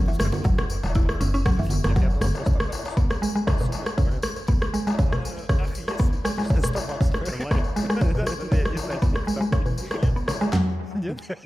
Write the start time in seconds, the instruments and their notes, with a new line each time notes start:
Already playing: fm bass F#1
0.08 synth arpeggio sound E3, tambourine
0.19 fm bass F#1, cross-stick, tambourine, high conga
0.32 tambourine, high conga
0.44 fm bass F#1, synth arpeggio sound F#3, kick, tambourine, low conga
0.58 cross-stick, tambourine, low conga
0.70 tambourine
0.83 fm bass E1, tambourine, darbuka tek
0.95 synth arpeggio sound E4, kick, tambourine, high conga
1.09 cross-stick, tambourine
1.21 fm bass F#1, synth arpeggio sound C#4, tambourine, high conga
1.34 synth arpeggio sound C#4, tambourine
1.46 synth arpeggio sound F#3, kick, cross-stick, tambourine
1.59 fm bass F#1, synth arpeggio sound E3, tambourine
1.70 tambourine, high conga
1.84 fm bass F#1, cross-stick, tambourine, darbuka ka, high conga
1.96 synth arpeggio sound F#3, kick, tambourine, darbuka tek
2.10 tambourine
2.21 fm bass F#1, cross-stick, tambourine, high conga
2.35 tambourine, darbuka ka
2.46 synth arpeggio sound C#3, kick, tambourine
2.60 cross-stick, tambourine
2.72 tambourine, darbuka ka
2.85 tambourine, darbuka tek
2.97 synth arpeggio sound B3, kick, tambourine
3.10 cross-stick, tambourine
3.22 synth arpeggio sound G#3, tambourine
3.35 synth arpeggio sound G#3, tambourine
3.47 synth arpeggio sound C#3, kick, cross-stick, tambourine, darbuka tek
3.61 synth arpeggio sound B2, tambourine
3.72 tambourine, darbuka ka, darbuka tek
3.86 cross-stick, tambourine
3.98 synth arpeggio sound C#3, kick, tambourine
4.11 tambourine
4.22 cross-stick, tambourine
4.36 tambourine
4.48 synth arpeggio sound B3, kick, tambourine
4.62 cross-stick, tambourine
4.74 synth arpeggio sound G#3, tambourine
4.87 synth arpeggio sound G#3, tambourine, darbuka tek
4.99 synth arpeggio sound C#3, kick, tambourine
5.12 synth arpeggio sound B2, cross-stick, tambourine
5.25 tambourine
5.38 tambourine
5.49 synth arpeggio sound C#3, kick, cross-stick, tambourine
5.64 tambourine
5.75 tambourine
5.88 cross-stick, tambourine, darbuka ka
5.99 synth arpeggio sound B3, kick, tambourine
6.13 tambourine
6.25 synth arpeggio sound G#3, cross-stick, tambourine
6.38 synth arpeggio sound G#3, tambourine, darbuka ka
6.50 synth arpeggio sound C#3, kick, tambourine
6.64 synth arpeggio sound B2, cross-stick, tambourine
6.75 tambourine, darbuka ka
6.89 tambourine, darbuka tek
7.01 synth arpeggio sound C#3, kick, tambourine
7.14 cross-stick, tambourine
7.25 tambourine
7.40 tambourine
7.51 synth arpeggio sound B3, kick, cross-stick, tambourine, darbuka tek
7.64 tambourine
7.76 synth arpeggio sound G#3, tambourine, darbuka ka, darbuka tek
7.90 synth arpeggio sound G#3, cross-stick, tambourine
8.01 synth arpeggio sound C#3, kick, tambourine
8.15 synth arpeggio sound B2, tambourine
8.26 cross-stick, tambourine
8.40 tambourine
8.52 synth arpeggio sound C#3, kick, tambourine
8.65 cross-stick, tambourine
8.77 tambourine, darbuka ka
8.90 tambourine, darbuka tek
9.02 synth arpeggio sound B3, kick, tambourine
9.16 cross-stick, tambourine
9.27 synth arpeggio sound G#3, tambourine
9.41 synth arpeggio sound G#3, tambourine
9.52 synth arpeggio sound C#3, kick, cross-stick, tambourine
9.66 synth arpeggio sound B2, tambourine
9.78 tambourine
9.91 cross-stick, tambourine, darbuka ka
10.03 synth arpeggio sound B2, kick, tambourine, darbuka tek
10.16 synth arpeggio sound B3, tambourine
10.28 synth arpeggio sound C#3, cross-stick, tambourine, darbuka tek
10.41 synth arpeggio sound G#3, tambourine, darbuka ka
10.53 synth arpeggio sound F#3, snare, floor tom